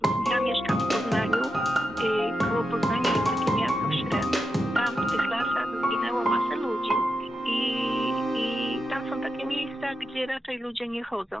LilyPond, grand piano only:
\new Staff \with { instrumentName = "Grand piano" } { \time 4/4 \key c \phrygian \tempo 4 = 140 c'''8 des'''4 ees'''4. f'''8 ees'''8 | f'''8 ees'''4 des'''8 r8 c'''8 c'''8 des'''8 | c'''8 des'''4 ees'''4. f'''8 ees'''8 | f'''8 ees'''4 des'''8 r8 c'''4. |
c'''2. r4 | r1 | }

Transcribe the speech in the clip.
ja mieszkam w Poznaniu. Y, koło Poznania jest takie miasto Śrem. Tam w tych lasach zginęło masę ludzi i, i tam są takie miejsca, gdzie raczej ludzie nie chodzą.